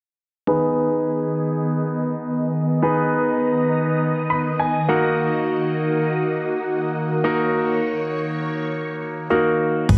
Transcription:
0.47 D#3 B3 D#4 G#4 B4 D#5
2.82 B3 D#4 G#4 B4 A#5
4.30 B5
4.59 G#5
4.89 A#3 D#4 F#4 A#4 F#5
7.24 A#3 D#4 F#4 A#4 C#5
9.30 A#3 D#4 F#4 A#4
9.89 G#1 B3 D#4 G#4 B4, kick, crash

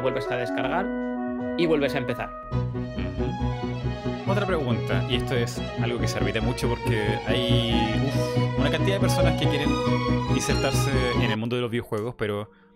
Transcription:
Already playing: E4 C#5
0.04 G#4
0.25 F#4 E5
0.48 C#4
0.64 C#4
0.71 B3 B4 D#5
1.16 F#4
1.39 B4
1.62 C#5
1.85 B4
2.08 D#5
2.44 D#5
2.52 B1 B2 B3 F#4 B4
2.74 B1 B2 B3 F#4 D#5
2.96 B1 B2 B3 F#4
3.18 B1 B2 B3 F#4 G#5
3.40 B1 B2 B3 F#4 B4
3.51 F#5
3.61 B1 B2 B3 F#4
3.73 E5
3.83 B1 B2 B3 F#4 G#4 D#5
4.05 B1 B2 B3 F#4
4.16 E5
4.26 B1 B2 A#3 F#4 F#5
4.37 E5
4.48 B1 B2 A#3 F#4
4.59 D#5
4.69 B1 B2 A#3 F#4 G#4 C#5
4.90 B1 B2 A#3 F#4 E5
5.12 B1 B2 A#3 F#4 D#5
5.33 B1 B2 A#3 F#4 C#5
5.55 B1 B2 A#3 F#4 G#4 E5
5.68 D#5
5.77 B1 B2 A#3 F#4
5.89 C#5
5.99 A#1 A#2 C#4 F#4 C#5
6.20 A#1 A#2 C#4 F#4 E5
6.42 A#1 A#2 C#4 F#4 A#4
6.63 A#1 A#2 C#4 F#4 A#5
6.85 A#1 A#2 C#4 F#4
6.97 G#5
7.06 A#1 A#2 C#4 F#4
7.19 F#5
7.27 A#1 A#2 C#4 F#4 C#5 E5
7.49 A#1 A#2 C#4 F#4
7.61 F#5
7.70 B1 B2 B3 D#4 D#5 G#5
7.83 F#5
7.92 B1 B2 B3 D#4
8.05 E5
8.13 B1 B2 B3 D#4 B4 D#5
8.35 B1 B2 B3 D#4 F#5
8.56 B1 B2 B3 D#4 E5
8.78 B1 B2 B3 D#4 D#5
9.00 B1 B2 B3 D#4 C#5 G#5
9.21 B1 B2 B3 D#4 F#5
9.42 B1 B2 B3 D#4 B4 G#5
9.64 B1 B2 B3 D#4 D#6
9.85 B1 B2 B3 D#4 C#6
10.07 B1 B2 B3 D#4
10.19 B5
10.27 B1 B2 B3 D#4 G#4 D#6
10.49 B1 B2 B3 D#4 F6
10.72 B1 B2 B3 D#4 D#6
10.93 B1 B2 B3 D#4 C#6
11.14 B1 B2 C#4 F4 G#4 B5

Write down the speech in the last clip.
vuelves a descargar y vuelves a empezar. Otra pregunta, y esto es algo que se repite mucho porque hay una cantidad de personas que quieren insertarse en el mundo de los videojuegos, pero